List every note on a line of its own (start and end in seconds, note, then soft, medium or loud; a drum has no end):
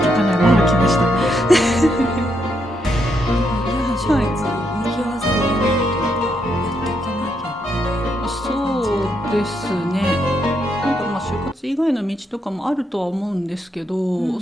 0.00 0.41 A3 medium
0.00 0.24 D#4 medium
0.00 0.23 C5 loud
0.00 0.06 D#5 medium
0.00 0.09 D#5 medium
0.00 0.39 F#5 medium
0.00 0.18 D#6 loud
0.38 0.73 A#1 loud
0.38 0.58 F3 loud
0.38 1.44 A#3 medium
0.38 0.57 F4 loud
0.38 1.22 F4 medium
0.38 1.22 C#5 medium
0.38 0.80 C#5 medium
0.38 0.46 F5 loud
0.38 0.58 F6 loud
0.58 0.67 D#3 medium
0.58 0.68 D#4 medium
0.58 0.79 D#5 loud
0.58 0.78 D#6 loud
0.79 0.87 C#3 medium
0.79 0.87 A#3 medium
0.79 0.88 C#4 loud
0.79 0.87 F4 medium
0.79 0.99 C#5 loud
0.79 0.88 C#5 medium
0.79 1.19 F5 medium
0.79 0.98 C#6 loud
0.98 1.07 A#2 medium
0.98 1.09 A#3 medium
0.98 1.05 A#4 medium
0.98 1.18 A#5 loud
1.18 1.54 F#1 medium
1.18 1.40 C3 medium
1.18 1.27 A#3 medium
1.18 1.29 C4 medium
1.18 1.27 D#4 medium
1.18 1.64 F#4 medium
1.18 1.28 A#4 medium
1.18 1.26 C5 medium
1.18 1.61 D#5 medium
1.18 1.63 D#5 medium
1.18 1.38 C6 loud
1.38 1.59 A#2 medium
1.38 1.60 A#3 medium
1.38 1.60 A#4 medium
1.38 1.58 A#5 medium
1.60 1.96 F1 medium
1.60 2.02 A#2 medium
1.60 2.02 A#3 medium
1.60 2.63 C4 medium
1.60 2.65 F4 medium
1.60 2.02 A#4 medium
1.60 2.62 F5 medium
1.60 2.65 F5 medium
1.60 1.99 A#5 medium
2.02 2.63 A2 medium
2.02 2.63 A3 medium
2.02 2.10 C4 medium
2.02 2.10 F4 medium
2.02 2.11 F4 medium
2.02 2.65 A4 medium
2.02 2.60 A5 medium
2.43 2.52 C4 medium
2.43 2.51 F4 medium
2.43 2.52 F4 medium
2.84 3.19 A#1 medium
2.84 3.19 A#2 medium
2.84 2.92 D#5 loud
2.84 3.04 D#6 medium
2.84 concert bass drum medium
2.84 crash medium
3.04 3.13 C#5 medium
3.04 3.24 C#6 medium
3.25 3.34 A#3 medium
3.25 3.34 F4 medium
3.25 3.45 C5 medium
3.25 3.44 C6 loud
3.45 3.65 A#4 medium
3.45 3.64 A#5 loud
3.65 3.74 A#3 medium
3.65 3.73 F4 medium
3.65 3.74 F4 medium
3.65 3.84 C#5 medium
3.65 3.83 C#6 loud
3.83 4.04 C5 medium
3.83 4.02 C6 loud
4.03 4.38 G#1 medium
4.03 4.37 G#2 medium
4.03 4.11 A#4 loud
4.03 4.22 A#5 medium
4.23 4.31 G#4 medium
4.23 4.42 G#5 loud
4.42 4.52 A#3 medium
4.42 4.53 D4 medium
4.42 5.01 F4 medium
4.42 4.53 F4 medium
4.42 4.98 F6 medium
4.83 4.92 A#3 medium
4.83 4.92 D4 medium
4.83 4.93 F4 medium
5.21 5.56 F#1 loud
5.21 5.56 F#2 loud
5.21 5.41 D#5 loud
5.21 5.40 D#6 loud
5.41 5.49 C#5 loud
5.41 5.60 C#6 loud
5.60 5.70 A#3 medium
5.60 5.70 D#4 medium
5.60 5.72 A#4 medium
5.60 5.80 C5 loud
5.60 5.80 C6 loud
5.81 6.01 A#4 loud
5.81 6.00 A#5 loud
6.01 6.09 A#3 medium
6.01 6.10 D#4 medium
6.01 6.11 A#4 medium
6.01 6.09 C5 loud
6.01 6.20 C6 loud
6.21 6.30 A#4 loud
6.21 6.40 A#5 loud
6.43 6.76 F1 medium
6.43 6.76 F2 medium
6.43 6.82 A4 loud
6.43 6.80 A5 loud
6.82 6.90 C4 medium
6.82 6.92 F4 medium
6.82 7.04 A#4 medium
6.82 7.01 A#5 medium
7.03 7.23 C5 medium
7.03 7.22 C6 medium
7.22 7.30 C4 medium
7.22 7.32 F4 medium
7.22 7.32 C#5 medium
7.22 7.42 C#6 medium
7.44 7.52 F5 medium
7.44 7.62 F6 medium
7.64 7.97 A#1 medium
7.64 7.97 A#2 medium
7.64 7.84 D#5 loud
7.64 7.82 D#6 medium
7.84 8.04 C#5 medium
7.84 8.03 C#6 medium
8.04 8.12 A#3 medium
8.04 8.12 C#4 medium
8.04 8.13 F4 medium
8.04 8.12 C5 medium
8.04 8.23 C6 medium
8.24 8.32 A#4 medium
8.24 8.43 A#5 medium
8.44 8.52 A#3 medium
8.44 8.52 C#4 medium
8.44 8.53 F4 medium
8.44 8.53 C#5 medium
8.44 8.63 C#6 loud
8.65 8.73 C5 medium
8.65 8.83 C6 medium
8.83 9.17 G#1 medium
8.83 9.17 G#2 medium
8.83 9.03 A#4 medium
8.83 9.03 A#5 medium
9.04 9.12 G#4 medium
9.04 9.23 G#5 loud
9.24 9.32 A#3 medium
9.24 9.32 D4 medium
9.24 9.82 F4 medium
9.24 9.34 F4 medium
9.24 9.79 F6 medium
9.62 9.70 A#3 medium
9.62 9.70 D4 medium
9.62 9.73 F4 medium
10.02 10.35 F#1 medium
10.02 10.35 F#2 loud
10.02 10.21 C#5 loud
10.02 10.21 C#6 loud
10.23 10.42 C5 medium
10.23 10.41 C6 loud
10.42 10.50 A#3 medium
10.42 10.50 D#4 medium
10.42 10.50 A#4 loud
10.42 10.61 A#5 loud
10.62 10.82 G#4 loud
10.62 10.80 G#5 loud
10.82 10.90 A#3 medium
10.82 10.90 D#4 medium
10.82 10.91 D#4 medium
10.82 11.02 F#4 medium
10.82 11.01 F#6 loud
11.02 11.10 A#4 medium
11.02 11.22 A#5 medium
11.21 11.52 F1 medium
11.21 11.52 F2 medium
11.21 11.52 A4 medium
11.21 11.52 A5 medium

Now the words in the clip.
解かないまま来ましたが。でも嫌な就活、向き合わざるを得ないというかやっていかなきゃいけない感じだったんそうですね。なんかまあ就活以外の道とかもあるとは思うんですけど、うん。